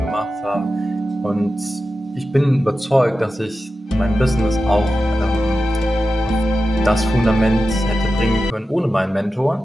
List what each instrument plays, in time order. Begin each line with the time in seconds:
Already playing: steel-string acoustic guitar G3 D4 E4
0.08 tine electric piano F#5
0.54 tine electric piano F#3 A3 D4
3.91 sub bass A1, steel-string acoustic guitar A2, tine electric piano A3, string section E4 A4 C5 G5, violin section G5
4.39 steel-string acoustic guitar C4, tine electric piano E4
4.63 sub bass B1
4.86 steel-string acoustic guitar E4, tine electric piano C5
5.34 sub bass A1, steel-string acoustic guitar C4, tine electric piano E4
5.81 steel-string acoustic guitar E4, tine electric piano C5
6.29 sub bass A1, tine electric piano A3, steel-string acoustic guitar C4
6.76 steel-string acoustic guitar G3, tine electric piano E4, violin section A5
7.24 sub bass F#1, tine electric piano A3, steel-string acoustic guitar C4
7.71 sub bass G1, steel-string acoustic guitar G3, tine electric piano G3, string section B4 E5, violin section B5
8.18 steel-string acoustic guitar B3, tine electric piano E4
8.41 sub bass E1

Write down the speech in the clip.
gemacht haben. Und ich bin überzeugt, dass ich mein Business auch ähm, das Fundament hätte bringen können ohne meinen Mentor.